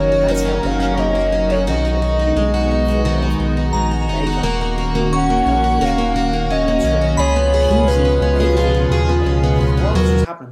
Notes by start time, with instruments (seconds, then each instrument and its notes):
Already playing: sub bass F#1, twelve-string acoustic guitar D#3 A#3 C#4 F#4, analog synth pad F#3 C#4 D#4 A#4, soft synth lead C#5
0.12 twelve-string acoustic guitar F#4
0.28 twelve-string acoustic guitar D#3 F#4, soft synth lead A#4
0.45 twelve-string acoustic guitar C#4
0.63 sub bass F#1, twelve-string acoustic guitar F#4, soft synth lead F5
0.80 twelve-string acoustic guitar C#4
0.98 twelve-string acoustic guitar A#3, soft synth lead D#5
1.15 twelve-string acoustic guitar F#4
1.32 twelve-string acoustic guitar C#4
1.50 twelve-string acoustic guitar F#4, soft synth lead C#5
1.67 sub bass B1, twelve-string acoustic guitar D#3 F#4, analog synth pad G#3 B3, soft synth lead D#5
1.85 twelve-string acoustic guitar D#4
2.02 twelve-string acoustic guitar F#4
2.19 twelve-string acoustic guitar D#4
2.36 sub bass B1, twelve-string acoustic guitar G#3
2.54 twelve-string acoustic guitar F#4
2.71 twelve-string acoustic guitar D#4
2.88 twelve-string acoustic guitar F#4
3.05 twelve-string acoustic guitar D#3 F#4
3.22 twelve-string acoustic guitar D#4
3.40 sub bass B1, twelve-string acoustic guitar F#4
3.57 twelve-string acoustic guitar D#4
3.73 sub bass A#1, twelve-string acoustic guitar G#3, synth bell A#5
3.91 twelve-string acoustic guitar F#4
4.08 sub bass F1, twelve-string acoustic guitar D#4
4.27 twelve-string acoustic guitar F#4
4.42 sub bass D#1, analog synth pad D#3 A#3 C#4 F#4, twelve-string acoustic guitar A#3 F#4
4.61 twelve-string acoustic guitar A#3
4.78 twelve-string acoustic guitar F#4
4.95 twelve-string acoustic guitar A#3
5.13 twelve-string acoustic guitar C#4, soft synth lead F#5, synth bell C#6
5.30 twelve-string acoustic guitar A#3
5.46 sub bass A#1, twelve-string acoustic guitar C#4
5.64 twelve-string acoustic guitar F#4
5.81 sub bass D#1, twelve-string acoustic guitar A#3 F#4
5.85 soft synth lead F5
5.98 twelve-string acoustic guitar A#3
6.16 twelve-string acoustic guitar F#4
6.33 twelve-string acoustic guitar A#3
6.50 twelve-string acoustic guitar C#4, soft synth lead D#5
6.68 twelve-string acoustic guitar A#3
6.84 sub bass B1, twelve-string acoustic guitar C#4
7.01 twelve-string acoustic guitar F#4
7.17 sub bass C#2, analog synth pad B2 C#3 G#3 F4, twelve-string acoustic guitar F3 G#4, soft synth lead C#5, synth bell B5
7.36 twelve-string acoustic guitar B3
7.54 twelve-string acoustic guitar G#4
7.70 sub bass C#2, twelve-string acoustic guitar B3
7.88 twelve-string acoustic guitar C#4, soft synth lead B4
8.05 twelve-string acoustic guitar B3
8.21 sub bass C#2, twelve-string acoustic guitar C#4
8.40 twelve-string acoustic guitar G#4
8.57 twelve-string acoustic guitar F3 G#4
8.74 twelve-string acoustic guitar B3
8.91 sub bass D#2, twelve-string acoustic guitar G#4
9.09 twelve-string acoustic guitar B3
9.25 sub bass C#2, twelve-string acoustic guitar C#4
9.44 twelve-string acoustic guitar B3
9.60 sub bass C#2, twelve-string acoustic guitar C#4
9.77 twelve-string acoustic guitar G#4
9.94 sub bass D#2, analog synth pad D#3 C#4 A#4, twelve-string acoustic guitar F#3 F#4, soft synth lead A#4
10.12 twelve-string acoustic guitar A#3